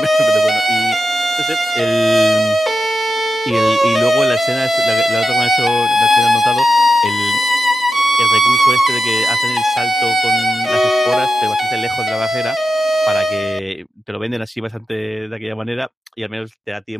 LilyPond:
\new Staff \with { instrumentName = "Violin" } { \time 3/4 \key dis \minor \tempo 4 = 67 dis''8 fis''8 eis''4 dis''4 | a'4 cis''8 dis''8 e''4 | \key fis \mixolydian fis''8 gis''4 ais''8 b''4 | cis'''4 b''8. gis''16 fis''4 |
<fis' dis''>8 gis''8 fis''8 e''8 dis''4 | }